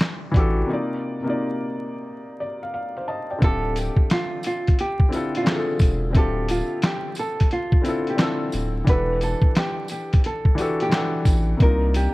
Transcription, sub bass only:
0, 0, Header, 1, 2, 480
1, 0, Start_track
1, 0, Tempo, 681818
1, 486, Time_signature, 4, 2, 24, 8
1, 8542, End_track
2, 0, Start_track
2, 0, Title_t, "Sub bass"
2, 0, Program_c, 0, 38
2, 244, Note_on_c, 0, 33, 100
2, 447, Note_off_c, 0, 33, 0
2, 2411, Note_on_c, 0, 26, 101
2, 2744, Note_off_c, 0, 26, 0
2, 4084, Note_on_c, 0, 28, 99
2, 4329, Note_on_c, 0, 26, 102
2, 4340, Note_off_c, 0, 28, 0
2, 4662, Note_off_c, 0, 26, 0
2, 6011, Note_on_c, 0, 26, 88
2, 6211, Note_off_c, 0, 26, 0
2, 6248, Note_on_c, 0, 28, 104
2, 6582, Note_off_c, 0, 28, 0
2, 7925, Note_on_c, 0, 33, 87
2, 8127, Note_off_c, 0, 33, 0
2, 8170, Note_on_c, 0, 36, 100
2, 8503, Note_off_c, 0, 36, 0
2, 8542, End_track
0, 0, End_of_file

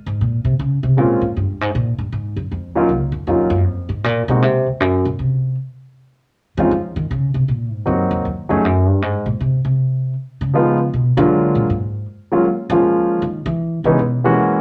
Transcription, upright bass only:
0, 0, Header, 1, 2, 480
1, 0, Start_track
1, 0, Key_signature, -5, "minor"
1, 0, Tempo, 382653
1, 1698, Time_signature, 4, 2, 24, 8
1, 18322, End_track
2, 0, Start_track
2, 0, Title_t, "Upright bass"
2, 0, Program_c, 0, 32
2, 81, Note_on_c, 0, 44, 86
2, 247, Note_off_c, 0, 44, 0
2, 264, Note_on_c, 0, 46, 79
2, 551, Note_off_c, 0, 46, 0
2, 559, Note_on_c, 0, 48, 83
2, 726, Note_off_c, 0, 48, 0
2, 745, Note_on_c, 0, 49, 86
2, 1035, Note_off_c, 0, 49, 0
2, 1043, Note_on_c, 0, 48, 86
2, 1224, Note_off_c, 0, 48, 0
2, 1224, Note_on_c, 0, 46, 80
2, 1516, Note_off_c, 0, 46, 0
2, 1523, Note_on_c, 0, 44, 79
2, 1688, Note_off_c, 0, 44, 0
2, 1713, Note_on_c, 0, 43, 74
2, 2021, Note_off_c, 0, 43, 0
2, 2021, Note_on_c, 0, 44, 82
2, 2177, Note_off_c, 0, 44, 0
2, 2194, Note_on_c, 0, 46, 91
2, 2482, Note_off_c, 0, 46, 0
2, 2490, Note_on_c, 0, 43, 82
2, 2652, Note_off_c, 0, 43, 0
2, 2665, Note_on_c, 0, 44, 82
2, 2958, Note_off_c, 0, 44, 0
2, 2966, Note_on_c, 0, 42, 78
2, 3130, Note_off_c, 0, 42, 0
2, 3155, Note_on_c, 0, 41, 74
2, 3452, Note_off_c, 0, 41, 0
2, 3452, Note_on_c, 0, 39, 76
2, 3624, Note_on_c, 0, 37, 73
2, 3643, Note_off_c, 0, 39, 0
2, 3905, Note_off_c, 0, 37, 0
2, 3913, Note_on_c, 0, 39, 81
2, 4083, Note_off_c, 0, 39, 0
2, 4101, Note_on_c, 0, 41, 80
2, 4384, Note_off_c, 0, 41, 0
2, 4391, Note_on_c, 0, 42, 97
2, 4593, Note_off_c, 0, 42, 0
2, 4593, Note_on_c, 0, 41, 73
2, 4870, Note_off_c, 0, 41, 0
2, 4878, Note_on_c, 0, 44, 81
2, 5071, Note_off_c, 0, 44, 0
2, 5071, Note_on_c, 0, 46, 78
2, 5363, Note_off_c, 0, 46, 0
2, 5371, Note_on_c, 0, 47, 94
2, 5549, Note_off_c, 0, 47, 0
2, 5549, Note_on_c, 0, 48, 96
2, 5845, Note_off_c, 0, 48, 0
2, 5852, Note_on_c, 0, 39, 48
2, 6026, Note_off_c, 0, 39, 0
2, 6026, Note_on_c, 0, 42, 70
2, 6328, Note_off_c, 0, 42, 0
2, 6339, Note_on_c, 0, 46, 84
2, 6497, Note_off_c, 0, 46, 0
2, 6510, Note_on_c, 0, 48, 77
2, 6951, Note_off_c, 0, 48, 0
2, 8248, Note_on_c, 0, 52, 102
2, 8411, Note_off_c, 0, 52, 0
2, 8421, Note_on_c, 0, 53, 89
2, 8726, Note_off_c, 0, 53, 0
2, 8731, Note_on_c, 0, 51, 88
2, 8893, Note_off_c, 0, 51, 0
2, 8915, Note_on_c, 0, 49, 86
2, 9202, Note_off_c, 0, 49, 0
2, 9210, Note_on_c, 0, 48, 84
2, 9372, Note_off_c, 0, 48, 0
2, 9386, Note_on_c, 0, 46, 76
2, 9682, Note_off_c, 0, 46, 0
2, 9682, Note_on_c, 0, 44, 89
2, 9848, Note_off_c, 0, 44, 0
2, 9869, Note_on_c, 0, 42, 74
2, 10162, Note_off_c, 0, 42, 0
2, 10170, Note_on_c, 0, 41, 90
2, 10332, Note_off_c, 0, 41, 0
2, 10349, Note_on_c, 0, 39, 67
2, 10650, Note_off_c, 0, 39, 0
2, 10667, Note_on_c, 0, 41, 74
2, 10847, Note_off_c, 0, 41, 0
2, 10847, Note_on_c, 0, 42, 75
2, 11142, Note_off_c, 0, 42, 0
2, 11142, Note_on_c, 0, 43, 79
2, 11317, Note_off_c, 0, 43, 0
2, 11317, Note_on_c, 0, 44, 83
2, 11606, Note_off_c, 0, 44, 0
2, 11614, Note_on_c, 0, 46, 84
2, 11774, Note_off_c, 0, 46, 0
2, 11798, Note_on_c, 0, 48, 81
2, 12094, Note_off_c, 0, 48, 0
2, 12101, Note_on_c, 0, 48, 89
2, 12697, Note_off_c, 0, 48, 0
2, 13058, Note_on_c, 0, 49, 87
2, 13655, Note_off_c, 0, 49, 0
2, 13717, Note_on_c, 0, 47, 78
2, 14007, Note_off_c, 0, 47, 0
2, 14015, Note_on_c, 0, 50, 103
2, 14460, Note_off_c, 0, 50, 0
2, 14491, Note_on_c, 0, 46, 83
2, 14652, Note_off_c, 0, 46, 0
2, 14674, Note_on_c, 0, 44, 75
2, 15113, Note_off_c, 0, 44, 0
2, 15926, Note_on_c, 0, 53, 107
2, 16530, Note_off_c, 0, 53, 0
2, 16583, Note_on_c, 0, 51, 87
2, 16873, Note_off_c, 0, 51, 0
2, 16881, Note_on_c, 0, 52, 100
2, 17334, Note_off_c, 0, 52, 0
2, 17364, Note_on_c, 0, 49, 83
2, 17529, Note_off_c, 0, 49, 0
2, 17551, Note_on_c, 0, 47, 79
2, 17993, Note_off_c, 0, 47, 0
2, 18322, End_track
0, 0, End_of_file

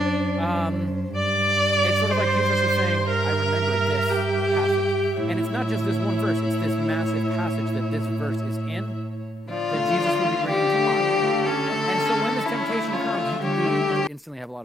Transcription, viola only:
0, 0, Header, 1, 2, 480
1, 0, Start_track
1, 0, Tempo, 956938
1, 583, Time_signature, 4, 2, 24, 8
1, 1059, Tempo, 1000000
1, 2019, Tempo, 1077199
1, 4419, Tempo, 986842
1, 5859, Tempo, 953895
1, 6671, End_track
2, 0, Start_track
2, 0, Title_t, "Viola"
2, 0, Program_c, 0, 41
2, 0, Note_on_c, 0, 62, 85
2, 343, Note_off_c, 0, 62, 0
2, 581, Note_on_c, 0, 74, 89
2, 1057, Note_on_c, 0, 72, 81
2, 1064, Note_off_c, 0, 74, 0
2, 1526, Note_off_c, 0, 72, 0
2, 1529, Note_on_c, 0, 70, 76
2, 2014, Note_on_c, 0, 67, 78
2, 2021, Note_off_c, 0, 70, 0
2, 2490, Note_on_c, 0, 64, 66
2, 2497, Note_off_c, 0, 67, 0
2, 4184, Note_off_c, 0, 64, 0
2, 4415, Note_on_c, 0, 53, 53
2, 4534, Note_on_c, 0, 57, 50
2, 4541, Note_off_c, 0, 53, 0
2, 4657, Note_on_c, 0, 53, 56
2, 4664, Note_off_c, 0, 57, 0
2, 4781, Note_on_c, 0, 57, 52
2, 4788, Note_off_c, 0, 53, 0
2, 4896, Note_off_c, 0, 57, 0
2, 4899, Note_on_c, 0, 53, 51
2, 5019, Note_on_c, 0, 57, 52
2, 5026, Note_off_c, 0, 53, 0
2, 5142, Note_on_c, 0, 53, 55
2, 5150, Note_off_c, 0, 57, 0
2, 5262, Note_on_c, 0, 57, 55
2, 5269, Note_off_c, 0, 53, 0
2, 5376, Note_off_c, 0, 57, 0
2, 5379, Note_on_c, 0, 61, 52
2, 5500, Note_on_c, 0, 57, 47
2, 5507, Note_off_c, 0, 61, 0
2, 5623, Note_on_c, 0, 61, 51
2, 5630, Note_off_c, 0, 57, 0
2, 5742, Note_on_c, 0, 57, 44
2, 5749, Note_off_c, 0, 61, 0
2, 5856, Note_off_c, 0, 57, 0
2, 5859, Note_on_c, 0, 61, 50
2, 5986, Note_on_c, 0, 57, 55
2, 5993, Note_off_c, 0, 61, 0
2, 6101, Note_on_c, 0, 61, 54
2, 6109, Note_off_c, 0, 57, 0
2, 6220, Note_on_c, 0, 57, 49
2, 6227, Note_off_c, 0, 61, 0
2, 6333, Note_off_c, 0, 57, 0
2, 6336, Note_on_c, 0, 55, 52
2, 6460, Note_on_c, 0, 57, 46
2, 6467, Note_off_c, 0, 55, 0
2, 6576, Note_on_c, 0, 55, 52
2, 6583, Note_off_c, 0, 57, 0
2, 6671, Note_off_c, 0, 55, 0
2, 6671, End_track
0, 0, End_of_file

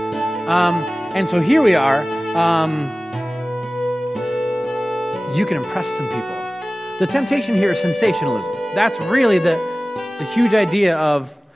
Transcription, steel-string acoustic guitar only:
0, 0, Header, 1, 2, 480
1, 0, Start_track
1, 0, Tempo, 1000000
1, 1505, Time_signature, 4, 2, 24, 8
1, 2463, Tempo, 974026
1, 3423, Tempo, 952381
1, 5270, End_track
2, 0, Start_track
2, 0, Title_t, "Steel-string acoustic guitar"
2, 0, Program_c, 0, 25
2, 0, Note_on_c, 0, 45, 62
2, 0, Note_on_c, 0, 57, 42
2, 55, Note_off_c, 0, 57, 0
2, 57, Note_on_c, 0, 57, 43
2, 60, Note_on_c, 0, 62, 45
2, 63, Note_on_c, 0, 64, 48
2, 291, Note_off_c, 0, 62, 0
2, 296, Note_on_c, 0, 62, 40
2, 525, Note_off_c, 0, 45, 0
2, 531, Note_on_c, 0, 45, 55
2, 582, Note_off_c, 0, 57, 0
2, 583, Note_off_c, 0, 62, 0
2, 585, Note_off_c, 0, 64, 0
2, 1016, Note_on_c, 0, 64, 39
2, 1498, Note_off_c, 0, 45, 0
2, 1500, Note_on_c, 0, 47, 52
2, 1550, Note_off_c, 0, 64, 0
2, 1742, Note_on_c, 0, 59, 36
2, 1989, Note_off_c, 0, 59, 0
2, 1991, Note_on_c, 0, 59, 41
2, 1996, Note_on_c, 0, 62, 37
2, 1996, Note_on_c, 0, 66, 46
2, 2222, Note_off_c, 0, 62, 0
2, 2224, Note_on_c, 0, 62, 34
2, 2462, Note_on_c, 0, 54, 44
2, 2936, Note_off_c, 0, 66, 0
2, 2942, Note_on_c, 0, 66, 41
2, 3423, Note_off_c, 0, 47, 0
2, 3424, Note_off_c, 0, 54, 0
2, 3428, Note_on_c, 0, 55, 63
2, 3472, Note_off_c, 0, 66, 0
2, 3668, Note_off_c, 0, 59, 0
2, 3670, Note_on_c, 0, 59, 39
2, 3903, Note_off_c, 0, 59, 0
2, 3909, Note_off_c, 0, 62, 0
2, 3909, Note_on_c, 0, 59, 47
2, 3911, Note_on_c, 0, 62, 46
2, 3917, Note_on_c, 0, 69, 49
2, 4149, Note_off_c, 0, 62, 0
2, 4155, Note_on_c, 0, 62, 47
2, 4388, Note_off_c, 0, 59, 0
2, 4394, Note_on_c, 0, 59, 52
2, 4872, Note_off_c, 0, 69, 0
2, 4874, Note_on_c, 0, 67, 48
2, 4992, Note_off_c, 0, 67, 0
2, 4992, Note_on_c, 0, 69, 49
2, 5270, Note_off_c, 0, 55, 0
2, 5270, Note_off_c, 0, 59, 0
2, 5270, Note_off_c, 0, 62, 0
2, 5270, Note_off_c, 0, 69, 0
2, 5270, End_track
0, 0, End_of_file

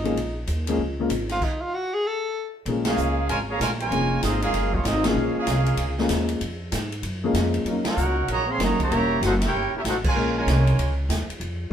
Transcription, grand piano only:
0, 0, Header, 1, 2, 480
1, 0, Start_track
1, 0, Key_signature, -5, "minor"
1, 0, Tempo, 312012
1, 262, Time_signature, 4, 2, 24, 8
1, 18033, End_track
2, 0, Start_track
2, 0, Title_t, "Grand piano"
2, 0, Program_c, 0, 0
2, 63, Note_on_c, 0, 53, 70
2, 76, Note_on_c, 0, 56, 67
2, 76, Note_on_c, 0, 58, 67
2, 78, Note_on_c, 0, 61, 63
2, 90, Note_on_c, 0, 68, 80
2, 232, Note_off_c, 0, 53, 0
2, 239, Note_off_c, 0, 56, 0
2, 239, Note_off_c, 0, 58, 0
2, 240, Note_off_c, 0, 61, 0
2, 246, Note_off_c, 0, 68, 0
2, 1056, Note_on_c, 0, 53, 78
2, 1060, Note_on_c, 0, 56, 71
2, 1063, Note_on_c, 0, 58, 67
2, 1070, Note_on_c, 0, 61, 68
2, 1081, Note_on_c, 0, 68, 87
2, 1209, Note_off_c, 0, 53, 0
2, 1211, Note_off_c, 0, 56, 0
2, 1212, Note_off_c, 0, 58, 0
2, 1216, Note_off_c, 0, 61, 0
2, 1221, Note_off_c, 0, 68, 0
2, 1529, Note_on_c, 0, 56, 63
2, 1537, Note_on_c, 0, 53, 68
2, 1546, Note_on_c, 0, 58, 67
2, 1548, Note_on_c, 0, 61, 64
2, 1559, Note_on_c, 0, 65, 76
2, 1685, Note_off_c, 0, 56, 0
2, 1689, Note_off_c, 0, 53, 0
2, 1694, Note_off_c, 0, 58, 0
2, 1695, Note_off_c, 0, 61, 0
2, 1700, Note_off_c, 0, 65, 0
2, 4111, Note_on_c, 0, 53, 58
2, 4120, Note_on_c, 0, 58, 52
2, 4122, Note_on_c, 0, 56, 47
2, 4129, Note_on_c, 0, 61, 54
2, 4132, Note_on_c, 0, 68, 64
2, 4829, Note_off_c, 0, 53, 0
2, 4833, Note_off_c, 0, 58, 0
2, 4834, Note_off_c, 0, 56, 0
2, 4838, Note_off_c, 0, 61, 0
2, 4839, Note_off_c, 0, 68, 0
2, 6027, Note_on_c, 0, 53, 59
2, 6030, Note_on_c, 0, 56, 51
2, 6035, Note_on_c, 0, 61, 52
2, 6038, Note_on_c, 0, 58, 51
2, 6049, Note_on_c, 0, 68, 60
2, 6746, Note_off_c, 0, 53, 0
2, 6748, Note_off_c, 0, 56, 0
2, 6750, Note_off_c, 0, 61, 0
2, 6752, Note_off_c, 0, 58, 0
2, 6758, Note_off_c, 0, 68, 0
2, 7775, Note_on_c, 0, 53, 78
2, 7782, Note_on_c, 0, 56, 72
2, 7783, Note_on_c, 0, 58, 69
2, 7791, Note_on_c, 0, 68, 80
2, 7796, Note_on_c, 0, 61, 74
2, 8390, Note_off_c, 0, 53, 0
2, 8393, Note_off_c, 0, 56, 0
2, 8394, Note_off_c, 0, 58, 0
2, 8398, Note_off_c, 0, 68, 0
2, 8400, Note_off_c, 0, 61, 0
2, 9218, Note_on_c, 0, 53, 71
2, 9227, Note_on_c, 0, 56, 66
2, 9229, Note_on_c, 0, 58, 72
2, 9237, Note_on_c, 0, 61, 65
2, 9244, Note_on_c, 0, 68, 81
2, 9832, Note_off_c, 0, 53, 0
2, 9836, Note_off_c, 0, 56, 0
2, 9837, Note_off_c, 0, 58, 0
2, 9841, Note_off_c, 0, 61, 0
2, 9845, Note_off_c, 0, 68, 0
2, 11134, Note_on_c, 0, 53, 73
2, 11143, Note_on_c, 0, 58, 70
2, 11153, Note_on_c, 0, 56, 72
2, 11156, Note_on_c, 0, 68, 79
2, 11160, Note_on_c, 0, 61, 64
2, 11750, Note_off_c, 0, 53, 0
2, 11754, Note_off_c, 0, 58, 0
2, 11759, Note_off_c, 0, 56, 0
2, 11761, Note_off_c, 0, 68, 0
2, 11763, Note_off_c, 0, 61, 0
2, 11795, Note_on_c, 0, 54, 61
2, 11800, Note_on_c, 0, 58, 55
2, 11807, Note_on_c, 0, 61, 59
2, 11811, Note_on_c, 0, 63, 53
2, 11818, Note_on_c, 0, 70, 64
2, 12061, Note_off_c, 0, 54, 0
2, 12063, Note_off_c, 0, 58, 0
2, 12066, Note_off_c, 0, 61, 0
2, 12068, Note_off_c, 0, 63, 0
2, 12072, Note_off_c, 0, 70, 0
2, 13227, Note_on_c, 0, 54, 69
2, 13227, Note_on_c, 0, 58, 65
2, 13238, Note_on_c, 0, 63, 61
2, 13239, Note_on_c, 0, 61, 64
2, 13246, Note_on_c, 0, 70, 77
2, 13497, Note_off_c, 0, 54, 0
2, 13497, Note_off_c, 0, 58, 0
2, 13502, Note_off_c, 0, 63, 0
2, 13503, Note_off_c, 0, 61, 0
2, 13506, Note_off_c, 0, 70, 0
2, 13716, Note_on_c, 0, 58, 58
2, 13718, Note_on_c, 0, 55, 58
2, 13722, Note_on_c, 0, 61, 55
2, 13734, Note_on_c, 0, 64, 54
2, 13738, Note_on_c, 0, 70, 70
2, 14431, Note_off_c, 0, 58, 0
2, 14432, Note_off_c, 0, 55, 0
2, 14434, Note_off_c, 0, 61, 0
2, 14440, Note_off_c, 0, 64, 0
2, 14442, Note_off_c, 0, 70, 0
2, 15622, Note_on_c, 0, 56, 58
2, 15626, Note_on_c, 0, 58, 55
2, 15630, Note_on_c, 0, 61, 54
2, 15639, Note_on_c, 0, 65, 57
2, 15642, Note_on_c, 0, 70, 71
2, 16344, Note_off_c, 0, 56, 0
2, 16346, Note_off_c, 0, 58, 0
2, 16348, Note_off_c, 0, 61, 0
2, 16353, Note_off_c, 0, 65, 0
2, 16354, Note_off_c, 0, 70, 0
2, 18033, End_track
0, 0, End_of_file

